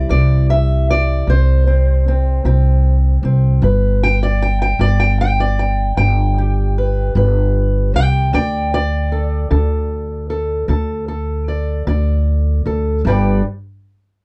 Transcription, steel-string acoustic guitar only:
0.00 8.33 G3 soft
0.00 1.66 C4 soft
0.00 1.28 E4 soft
0.09 0.80 C3 medium
0.09 0.49 D5 loud
0.50 0.89 E5 medium
0.91 1.29 D5 medium
1.27 1.98 C3 medium
1.27 3.63 C5 loud
1.67 2.06 C4 soft
2.08 2.44 C4 soft
2.45 3.16 C3 medium
2.45 3.24 C4 medium
3.25 3.63 C4 soft
3.63 4.33 G2 medium
3.63 4.22 B4 soft
4.03 4.22 G5 loud
4.23 4.42 D5 medium
4.42 4.61 G5 medium
4.62 4.81 G5 loud
4.80 5.51 G2 medium
4.80 5.00 D5 loud
5.00 5.19 G5 medium
5.21 5.40 G5 loud
5.40 5.59 D5 loud
5.59 5.96 G5 medium
5.97 6.68 G2 medium
5.97 7.54 G5 loud
6.38 8.29 G4 soft
6.78 7.16 B4 medium
7.16 7.87 G2 medium
7.16 7.95 B4 medium
7.95 8.33 D5 medium
7.95 8.33 G5 loud
8.34 9.04 D3 medium
8.34 8.73 D5 medium
8.34 8.73 G5 loud
8.74 11.09 D5 loud
9.12 9.50 A4 soft
9.51 10.21 D3 medium
9.51 10.29 A4 medium
10.30 10.69 A4 soft
10.69 11.39 D3 medium
10.69 11.07 A4 soft
11.08 12.65 A4 soft
11.48 11.87 D5 soft
11.87 12.57 D3 medium
11.87 13.00 D5 medium
12.66 13.00 A4 soft
13.06 13.41 G2 medium
13.06 13.41 G3 medium
13.06 13.41 B4 medium
13.06 13.42 D5 medium
13.06 13.42 G5 medium

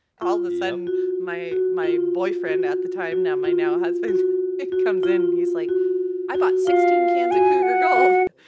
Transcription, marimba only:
0.22 0.56 F4 medium
0.87 1.21 F#4 soft
1.52 1.69 F#4 soft
1.84 2.17 F4 medium
2.48 2.81 F#4 soft
3.12 3.29 F#4 soft
3.44 3.78 F4 medium
4.08 4.42 F#4 soft
4.72 4.89 F#4 medium
5.03 5.38 F4 medium
5.69 6.03 F#4 soft
6.35 6.52 F#4 medium
6.67 7.01 F4 medium
7.32 7.66 F#4 medium
7.97 8.14 F#4 medium

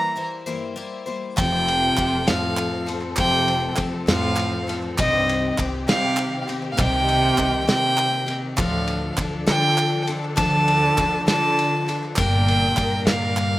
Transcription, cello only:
0.00 0.21 E3 medium
1.38 2.30 C3 loud
2.28 2.88 A2 medium
3.19 3.74 C3 loud
4.07 4.71 A2 loud
4.97 5.53 G2 medium
5.88 6.44 C3 loud
6.72 6.78 A2 medium
6.77 7.67 C3 loud
7.68 8.31 C3 medium
8.59 9.14 A2 medium
9.47 10.03 D3 medium
10.37 11.23 D3 loud
11.27 11.91 D3 loud
12.16 13.02 A#2 medium
13.08 13.59 A#2 medium

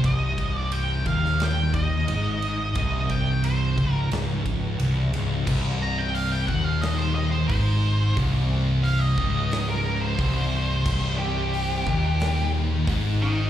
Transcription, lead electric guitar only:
0.06 0.55 D#5 loud
0.55 0.75 D5 loud
0.72 1.06 G5 medium
1.07 1.41 F5 medium
1.44 1.74 G5 loud
1.74 2.75 D#5 loud
2.76 3.11 D#5 medium
3.10 3.45 G5 medium
3.44 3.92 C5 medium
3.92 4.08 A#4 medium
5.82 5.98 A#5 loud
5.98 6.14 G5 medium
6.14 6.31 F5 medium
6.32 6.47 G5 medium
6.47 6.64 F#5 medium
6.64 6.81 F5 medium
6.81 6.98 D#5 medium
6.98 7.14 C5 medium
7.15 7.31 D#5 loud
7.31 7.47 C5 medium
7.48 8.14 C5 medium
8.84 9.01 F5 medium
9.01 9.67 D#5 medium
9.70 10.01 A#4 loud
10.02 11.16 C5 medium
11.19 12.49 G4 loud
13.22 13.49 A#4 medium
13.22 13.49 G5 loud

